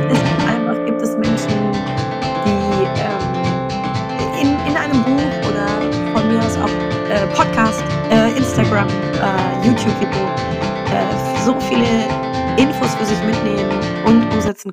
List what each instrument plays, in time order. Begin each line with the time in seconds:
Already playing: guzheng F3 A3 D4
0.13 fingered electric bass D2, guzheng F3 A3 D4, steel-string acoustic guitar A3 D4 F4, kick, snare, high conga, low agogo, shekere
0.23 fingered electric bass D2, guzheng F3 A3, steel-string acoustic guitar A3 D4 F4, kick, snare, high conga, low agogo, shekere
0.29 guzheng D4
0.38 fingered electric bass D2, guzheng F3 A3 D4, steel-string acoustic guitar A3 D4 F4, kick, snare, high conga, low agogo, shekere
1.24 fingered electric bass C2, steel-string acoustic guitar C3 E4 G4, guzheng E3, kick, crash, shekere
1.28 steel-string acoustic guitar A4
1.38 guzheng A3
1.48 fingered electric bass C2, guzheng C4, cross-stick, closed hi-hat, high conga, shekere
1.73 steel-string acoustic guitar G3, guzheng A3, kick, shekere
1.86 fingered electric bass C2, guzheng C4, cross-stick
1.97 guzheng E3, steel-string acoustic guitar A4, closed hi-hat, high conga, low conga, shekere
2.11 guzheng A3
2.22 steel-string acoustic guitar C3 E4, guzheng C4, kick, cross-stick, low conga, shekere
2.35 guzheng E3
2.46 fingered electric bass E2, guzheng A3, steel-string acoustic guitar G4, closed hi-hat, shekere
2.60 guzheng C4, high conga, shekere
2.71 fingered electric bass C2, guzheng E3, steel-string acoustic guitar G3, kick, cross-stick, shekere
2.85 guzheng A3
2.95 guzheng C4, steel-string acoustic guitar E4, cross-stick, closed hi-hat, low conga, shekere
3.09 guzheng E3, shekere
3.20 fingered electric bass C2, steel-string acoustic guitar C3 E4 G4 A4, kick, shekere
3.34 guzheng C4
3.44 fingered electric bass C2, guzheng E3, cross-stick, closed hi-hat, high conga, shekere
3.69 steel-string acoustic guitar G3, guzheng C4, kick, shekere
3.84 fingered electric bass C2, guzheng E3, cross-stick
3.94 guzheng A3, steel-string acoustic guitar A4, closed hi-hat, high conga, low conga, shekere
4.09 guzheng C4
4.19 steel-string acoustic guitar C3 E4, kick, cross-stick, low conga, shekere
4.33 guzheng A3
4.43 fingered electric bass E2, guzheng C4, steel-string acoustic guitar G4, closed hi-hat, shekere
4.58 guzheng E3, high conga, shekere
4.68 fingered electric bass A1, steel-string acoustic guitar B2, kick, cross-stick, shekere
4.83 guzheng C4
4.92 steel-string acoustic guitar C3, guzheng E3, closed hi-hat, low conga, shekere
5.06 guzheng A3, shekere
5.18 fingered electric bass D2, steel-string acoustic guitar D3 F4 A4, guzheng F3, muted steel-string acoustic guitar stroke, kick, shekere
5.31 guzheng A3
5.42 fingered electric bass D2, guzheng D4, cross-stick, closed hi-hat, high conga, shekere
5.67 guzheng A3, steel-string acoustic guitar A3, kick, shekere
5.81 fingered electric bass D2, guzheng D4, cross-stick
5.92 guzheng F3, steel-string acoustic guitar A4, closed hi-hat, high conga, low conga, shekere
6.06 guzheng A3
6.16 steel-string acoustic guitar A2 D4, guzheng D4, kick, cross-stick, low conga, shekere
6.30 guzheng F3
6.41 fingered electric bass F2, guzheng A3, steel-string acoustic guitar F4, closed hi-hat, shekere
6.55 guzheng D4, high conga, shekere
6.66 fingered electric bass D2, guzheng F3, steel-string acoustic guitar A3, kick, cross-stick, shekere
6.80 guzheng A3
6.91 guzheng D4, steel-string acoustic guitar D4, cross-stick, closed hi-hat, low conga, shekere
7.05 guzheng F3, shekere
7.15 fingered electric bass D2, steel-string acoustic guitar D3 D4 F4 A4, kick, shekere
7.30 guzheng D4
7.39 fingered electric bass D2, guzheng F3, cross-stick, closed hi-hat, high conga, low conga, shekere
7.53 kick, shekere
7.65 steel-string acoustic guitar A3, guzheng D4, kick, shekere
7.78 fingered electric bass D2, guzheng F3, cross-stick
7.89 guzheng A3, steel-string acoustic guitar A4, closed hi-hat, high conga, low conga, shekere
8.04 guzheng D4, shekere
8.13 steel-string acoustic guitar A2 D4, kick, cross-stick, low conga, shekere
8.28 guzheng A3
8.38 fingered electric bass F2, guzheng D4, steel-string acoustic guitar F4, closed hi-hat, high conga, shekere
8.52 guzheng F3, high conga, shekere
8.63 fingered electric bass D2, guzheng A3, steel-string acoustic guitar A3, kick, cross-stick, shekere
8.77 guzheng D4, high conga
8.88 guzheng F3, steel-string acoustic guitar D4, closed hi-hat, low conga, shekere
9.02 guzheng A3, low conga, shekere
9.13 fingered electric bass C2, steel-string acoustic guitar C3 E4 G4 A4, guzheng E3, kick, shekere
9.26 guzheng A3
9.37 fingered electric bass C2, guzheng C4, cross-stick, closed hi-hat, high conga, low agogo, shekere
9.62 steel-string acoustic guitar G3, guzheng A3, kick, shekere
9.76 fingered electric bass C2, guzheng C4, cross-stick, low agogo
9.88 guzheng E3, steel-string acoustic guitar A4, closed hi-hat, high conga, low conga, shekere
10.02 guzheng A3
10.12 steel-string acoustic guitar C3 E4, guzheng C4, kick, cross-stick, low conga, low agogo, shekere
10.27 guzheng E3
10.37 fingered electric bass E2, guzheng A3, steel-string acoustic guitar G4, closed hi-hat, shekere
10.51 guzheng C4, high conga, shekere
10.61 fingered electric bass C2, guzheng E3, steel-string acoustic guitar G3, kick, cross-stick, low agogo, shekere
10.75 guzheng A3
10.86 guzheng C4, steel-string acoustic guitar E4, cross-stick, closed hi-hat, low conga, low agogo, shekere
11.00 guzheng E3, shekere
11.11 fingered electric bass C2, steel-string acoustic guitar C3 E4 G4 A4, kick, shekere
11.25 guzheng C4
11.35 fingered electric bass C2, guzheng E3, cross-stick, closed hi-hat, high conga, low agogo, shekere
11.59 steel-string acoustic guitar G3, guzheng C4, kick, shekere
11.73 fingered electric bass C2, guzheng E3, cross-stick, low agogo
11.84 guzheng A3, steel-string acoustic guitar A4, closed hi-hat, high conga, shekere
11.99 guzheng C4
12.09 steel-string acoustic guitar C3 E4, kick, cross-stick, low conga, low agogo, shekere
12.23 guzheng A3
12.33 fingered electric bass E2, guzheng C4, steel-string acoustic guitar G4, closed hi-hat, shekere
12.47 guzheng E3, high conga, shekere
12.58 fingered electric bass C2, steel-string acoustic guitar G3, guzheng A3, kick, cross-stick, low agogo, shekere
12.72 guzheng C4
12.83 guzheng E3, steel-string acoustic guitar E4, closed hi-hat, low conga, low agogo, shekere
12.96 guzheng A3, shekere
13.08 fingered electric bass D2, steel-string acoustic guitar D3 D4 F4 A4, guzheng F3, kick, shekere
13.22 guzheng A3
13.32 fingered electric bass D2, guzheng D4, cross-stick, closed hi-hat, low agogo, shekere
13.57 steel-string acoustic guitar A3, guzheng A3, kick, shekere
13.69 fingered electric bass D2, guzheng D4, cross-stick, low agogo
13.81 guzheng F3, steel-string acoustic guitar A4, closed hi-hat, high conga, low conga, shekere
13.96 guzheng A3
14.06 steel-string acoustic guitar A2 D4, guzheng D4, kick, cross-stick, low conga, low agogo, shekere
14.21 guzheng F3
14.31 fingered electric bass F2, guzheng A3, steel-string acoustic guitar F4, closed hi-hat, shekere
14.44 high conga, shekere